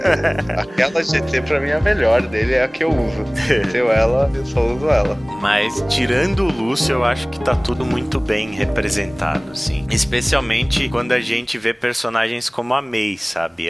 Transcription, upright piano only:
0.00 0.26 C5 medium
0.04 1.12 G3 medium
0.04 1.12 D4 medium
0.04 1.12 F4 medium
0.04 1.14 A4 medium
0.10 1.14 A#4 medium
1.09 2.85 D#3 medium
1.09 2.87 D#4 medium
1.14 2.88 F4 medium
1.14 2.89 F#4 medium
1.19 2.91 C#5 medium
2.88 5.71 C3 medium
2.88 5.72 C4 medium
2.93 5.74 D#4 medium
2.93 5.75 A#4 medium
2.98 5.76 D5 medium
5.28 5.41 A#5 medium
5.42 5.62 C6 medium
5.64 5.97 A#5 medium
5.75 6.83 G3 medium
5.75 6.84 D4 medium
5.75 6.84 A4 medium
5.79 6.85 A#4 medium
5.79 5.86 E5 medium
5.87 6.89 F5 medium
6.80 8.57 D#3 medium
6.80 8.58 C#4 medium
6.85 8.59 F4 medium
6.85 8.61 F#4 medium
6.90 6.95 D5 medium
6.97 8.65 D#5 medium
8.58 11.42 C3 medium
8.58 11.42 C4 medium
8.64 11.42 D#4 medium
8.64 11.42 A#4 medium
8.69 11.42 D5 medium

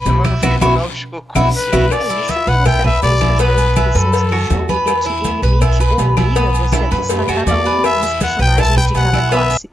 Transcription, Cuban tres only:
0.00 0.23 B4 medium
0.24 0.42 E4 medium
0.43 0.55 B3 medium
0.43 0.55 E4 loud
0.43 0.55 F#4 medium
0.61 0.73 B3 medium
0.61 0.73 E4 loud
0.61 0.73 F#4 medium
1.36 1.48 B3 medium
1.36 1.48 E4 loud
1.36 1.48 F#4 medium
1.72 1.85 B3 medium
1.72 1.85 E4 medium
1.72 1.85 F#4 medium
2.10 2.46 E4 medium
2.47 2.65 B4 medium
2.66 2.83 E4 medium
2.84 3.20 B4 medium
3.21 3.39 E4 medium
3.40 3.76 B3 medium
3.77 3.95 E4 medium
3.95 4.31 B4 medium
4.32 4.68 F#4 medium
4.69 5.05 B4 medium
5.06 5.42 E4 medium
5.43 5.61 B4 medium
5.62 5.80 E4 medium
5.80 6.16 B4 medium
6.17 6.35 E4 medium
6.36 6.72 B3 medium
6.73 6.91 E4 medium
6.92 7.27 B4 medium
7.29 7.65 F#4 medium
7.66 8.02 B4 medium
8.03 8.39 E4 medium
8.40 8.58 B4 medium
8.58 8.76 E4 medium
8.77 9.12 B4 medium
9.14 9.32 E4 medium
9.32 9.57 B3 loud

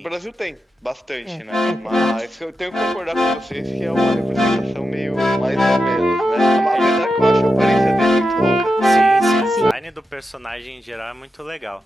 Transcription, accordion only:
1.51 1.70 A3 medium
1.51 1.70 C4 soft
1.51 1.70 F4 soft
1.91 2.10 A3 soft
1.91 2.11 C4 soft
1.91 2.11 F4 medium
2.72 2.92 A3 soft
2.72 2.92 C4 soft
2.72 2.92 F4 soft
3.14 3.33 A3 medium
3.14 3.33 C4 soft
3.14 3.33 F4 medium
3.94 4.13 A3 soft
3.94 4.13 C4 soft
3.94 4.14 F4 medium
4.36 4.54 A3 soft
4.36 4.54 C4 medium
4.36 4.54 F4 medium
5.16 5.35 G3 soft
5.16 5.35 C4 soft
5.16 5.35 E4 medium
5.56 5.76 G3 medium
5.56 5.76 C4 medium
5.56 5.76 E4 medium
6.36 6.56 A3 soft
6.36 6.56 C4 soft
6.36 6.57 F4 medium
6.78 6.97 A3 medium
6.78 6.98 C4 soft
6.78 6.97 F4 medium
7.58 7.77 A3 soft
7.58 7.78 C4 soft
7.58 7.78 F4 soft
7.98 8.18 A3 medium
7.98 8.18 C4 soft
7.98 8.18 F4 medium
8.79 8.99 A3 medium
8.79 8.99 C4 soft
8.79 8.99 F4 medium
9.20 9.40 A3 medium
9.20 9.40 C4 medium
9.20 9.40 F4 medium

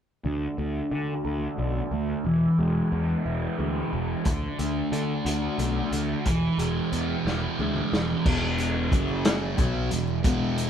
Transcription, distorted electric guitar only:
0.25 1.92 D3 medium
0.58 1.57 D4 medium
0.91 2.25 F#4 medium
1.25 2.25 A4 medium
1.59 2.25 D4 medium
1.92 2.25 A3 medium
2.26 3.92 E3 medium
2.59 3.58 G#3 medium
2.92 4.25 B3 medium
3.25 4.25 E4 medium
3.59 4.26 G#3 medium
3.93 4.25 E3 medium
4.25 5.91 D3 medium
4.59 5.58 A3 medium
4.92 6.25 D4 medium
5.25 6.26 F#4 medium
5.59 6.26 A3 medium
5.92 6.26 D3 medium
6.26 7.91 E3 medium
6.59 7.58 G#3 medium
6.92 8.25 B3 medium
7.26 8.26 E4 medium
7.59 8.25 G#3 medium
7.92 8.24 E3 medium
8.25 8.91 E2 medium
8.25 8.91 B2 loud
8.25 8.91 E3 medium
8.91 9.57 F#2 medium
8.91 9.57 C#3 loud
8.91 9.56 F#3 loud
9.57 9.90 B2 medium
9.57 9.90 F#3 medium
9.57 9.91 B3 medium
9.91 10.18 E2 medium
9.91 10.18 B2 medium
10.23 10.70 E2 medium
10.23 10.70 B2 medium
10.23 10.70 E3 medium

